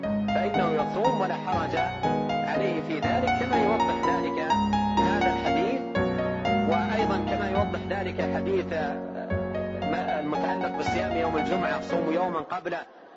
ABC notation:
X:1
M:3/4
L:1/16
Q:1/4=119
K:F#
V:1 name="Grand piano"
d2 e2 f2 g2 a4 | g2 f2 g2 e2 d4 | e2 f2 g2 a2 b4 | a2 g2 a2 f2 e4 |
c2 d2 e2 f2 g2 e2 | f8 z4 | c2 d2 e2 f2 g a f g | f d e g f e d2 c4 |]
V:2 name="Grand piano" clef=bass
[G,,,G,,]4 [D,G,B,]4 [D,G,B,]4 | [B,,,,B,,,]4 [D,G,B,]4 [D,G,B,]4 | [A,,,,A,,,]4 [E,A,C]4 [E,A,C]4 | [C,,,C,,]4 [E,A,C]4 [E,A,C]4 |
[B,,,,B,,,F,B,F]4 [C,,,C,,F,A,F]4 [C,,,C,,E,A,D]4 | [F,,,F,,]4 [F,A,C]4 [F,A,C]4 | [F,,,F,,]4 [F,A,C]4 [F,A,C]4 | [A,,,,A,,,]4 [F,A,C]4 [F,A,C]4 |]